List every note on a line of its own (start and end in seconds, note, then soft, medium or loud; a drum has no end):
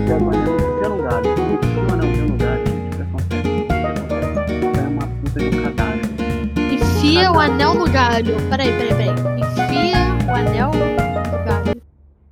0.00 0.44 G#1 loud
0.00 0.18 B3 medium
0.00 0.18 D#4 medium
0.00 0.18 G#4 medium
0.07 0.22 F#4 medium
0.07 cajon bass medium
0.20 0.33 F4 medium
0.20 high conga medium
0.32 0.88 B3 medium
0.32 0.88 D#4 medium
0.32 0.47 G#4 medium
0.32 0.88 G#4 medium
0.32 cajon slap soft
0.32 low conga medium
0.46 0.53 B4 medium
0.46 cajon slap medium
0.54 0.60 B4 medium
0.59 1.48 D#2 medium
0.59 0.67 B4 medium
0.59 cajon bass loud
0.59 high conga medium
0.69 0.77 B4 medium
0.78 0.83 B4 medium
0.84 0.92 B4 medium
0.84 cajon slap medium
0.98 1.11 A#4 medium
0.98 cajon slap soft
1.11 1.25 B4 medium
1.11 cajon bass medium
1.24 1.32 B3 medium
1.24 1.32 D#4 medium
1.24 1.32 G#4 medium
1.24 1.38 G#4 medium
1.36 1.53 B3 medium
1.36 1.53 D#4 medium
1.36 1.53 F4 medium
1.36 1.50 F#4 medium
1.36 cajon slap medium
1.36 low conga medium
1.49 1.77 G#4 medium
1.49 cajon slap soft
1.49 high conga medium
1.62 2.52 A#1 medium
1.62 1.86 A#3 medium
1.62 1.86 D4 medium
1.62 1.86 F4 medium
1.62 cajon bass loud
1.62 low conga medium
1.77 1.89 A#4 medium
1.89 2.03 F#4 medium
1.89 cajon slap medium
1.89 high conga medium
2.01 2.25 A#3 medium
2.01 2.25 D4 medium
2.01 3.28 F4 medium
2.01 2.25 F4 medium
2.01 cajon slap soft
2.14 cajon bass medium
2.28 high conga medium
2.39 2.95 A#3 medium
2.39 2.95 D4 medium
2.39 2.95 G#4 medium
2.39 cajon slap medium
2.39 low conga medium
2.54 cajon slap soft
2.66 3.55 F2 medium
2.66 cajon bass loud
2.66 high conga medium
2.92 cajon slap medium
3.06 cajon slap soft
3.18 cajon bass medium
3.31 3.39 A#3 medium
3.31 3.39 D4 medium
3.31 3.39 F4 medium
3.44 3.60 A#3 medium
3.44 3.61 D4 medium
3.44 3.61 G#4 medium
3.44 cajon slap soft
3.44 low conga medium
3.58 cajon slap soft
3.58 high conga medium
3.69 4.59 D#2 medium
3.69 3.93 A#3 medium
3.69 3.93 D#4 medium
3.69 3.94 F#4 medium
3.69 3.84 F5 loud
3.69 cajon bass medium
3.69 low conga medium
3.84 4.11 D#5 medium
3.96 cajon slap medium
3.96 high conga medium
4.09 4.33 A#3 medium
4.09 4.33 D#4 medium
4.09 4.33 F4 medium
4.09 4.23 D5 medium
4.09 cajon slap soft
4.22 4.36 D#5 medium
4.22 cajon bass medium
4.35 4.63 D5 loud
4.35 high conga medium
4.48 5.03 A#3 medium
4.48 5.03 D#4 medium
4.48 5.03 F#4 medium
4.48 cajon slap soft
4.48 low conga medium
4.62 5.36 F#4 medium
4.62 cajon slap medium
4.74 5.63 A#1 medium
4.74 cajon bass loud
4.74 high conga medium
5.01 cajon slap medium
5.15 cajon slap soft
5.26 cajon bass medium
5.39 5.47 A#3 medium
5.39 5.47 D#4 medium
5.39 5.47 F#4 loud
5.52 5.68 A#3 medium
5.52 5.68 D#4 medium
5.52 5.68 F#4 medium
5.52 cajon slap medium
5.52 low conga medium
5.65 cajon slap soft
5.65 high conga medium
5.78 6.67 D2 loud
5.78 6.01 A#3 medium
5.78 6.02 D4 medium
5.78 6.02 F4 loud
5.78 cajon bass loud
5.78 low conga medium
6.03 cajon slap loud
6.03 high conga medium
6.16 6.41 A#3 medium
6.16 6.41 D4 medium
6.16 6.42 F4 medium
6.16 cajon slap soft
6.30 cajon bass medium
6.44 high conga medium
6.56 7.11 A#3 medium
6.56 7.11 D4 medium
6.56 7.11 F4 loud
6.56 cajon slap soft
6.56 low conga medium
6.69 cajon slap medium
6.81 7.71 F2 medium
6.81 6.96 A#4 loud
6.81 cajon bass loud
6.81 high conga medium
6.95 7.22 G#4 medium
7.08 cajon slap medium
7.22 7.34 F#4 medium
7.22 cajon slap soft
7.34 7.48 G#4 loud
7.34 cajon bass medium
7.47 7.55 A#3 medium
7.47 7.55 D4 medium
7.47 7.55 G#4 medium
7.47 7.73 A#4 loud
7.59 7.76 A#3 medium
7.59 7.76 D4 medium
7.59 7.76 G#4 medium
7.59 cajon slap medium
7.59 low conga medium
7.74 8.48 A#4 medium
7.74 cajon slap soft
7.74 high conga medium
7.86 8.76 F2 medium
7.86 8.10 G#3 medium
7.86 8.10 B3 medium
7.86 8.10 F4 medium
7.86 cajon bass loud
7.86 low conga medium
8.12 cajon slap loud
8.12 high conga medium
8.25 8.49 G#3 medium
8.25 8.49 B3 medium
8.25 8.49 D4 medium
8.25 cajon slap soft
8.39 cajon bass medium
8.52 high conga medium
8.64 9.19 G#3 medium
8.64 9.19 B3 medium
8.64 9.19 F4 loud
8.64 cajon slap soft
8.64 low conga medium
8.79 cajon slap medium
8.90 9.80 B2 medium
8.90 9.08 D5 medium
8.90 cajon bass loud
8.90 high conga medium
9.07 9.25 D#5 medium
9.17 cajon slap medium
9.25 9.43 D5 medium
9.30 cajon slap soft
9.42 9.60 D#5 medium
9.42 cajon bass medium
9.56 9.63 G#3 medium
9.56 9.64 B3 medium
9.56 9.64 F4 medium
9.56 9.77 F#5 loud
9.68 9.84 G#3 medium
9.68 9.84 B3 medium
9.68 9.85 F4 medium
9.68 cajon slap medium
9.68 low conga medium
9.76 9.94 F5 medium
9.82 cajon slap soft
9.82 high conga medium
9.93 10.84 A#1 medium
9.93 10.18 A#3 medium
9.93 10.18 D4 medium
9.93 10.18 F4 medium
9.93 10.30 G#5 loud
9.93 cajon bass loud
9.93 low conga medium
10.20 cajon slap loud
10.20 high conga medium
10.20 low conga medium
10.28 10.47 F#5 medium
10.34 10.57 A#3 medium
10.34 10.58 D4 medium
10.34 10.58 G#4 medium
10.34 cajon slap soft
10.46 10.82 D#5 medium
10.46 cajon bass medium
10.60 high conga medium
10.72 11.28 A#3 medium
10.72 11.28 D4 medium
10.72 11.28 G#4 medium
10.72 cajon slap medium
10.72 low conga medium
10.81 10.97 D5 loud
10.98 11.73 F2 medium
10.98 11.16 F5 loud
10.98 cajon bass loud
10.98 high conga medium
11.16 11.34 D#5 loud
11.25 cajon slap medium
11.33 11.51 D5 medium
11.38 cajon slap soft
11.49 11.66 A#4 medium
11.49 cajon bass medium
11.49 high conga soft
11.65 11.72 A#3 medium
11.65 11.72 D4 medium
11.65 11.73 G#4 medium
11.65 11.73 D5 medium
11.65 high conga medium